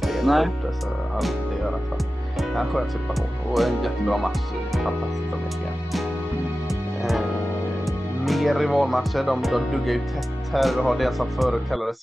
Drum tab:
CC |x-----|------|------|------|
HH |x-xx-x|x-xx-x|x-xx-x|x-xx-x|
SD |---o--|---o--|---o--|---o--|
BD |o----o|o-o--o|o----o|o-o--o|

CC |------|
HH |x-xx-x|
SD |---o--|
BD |o----o|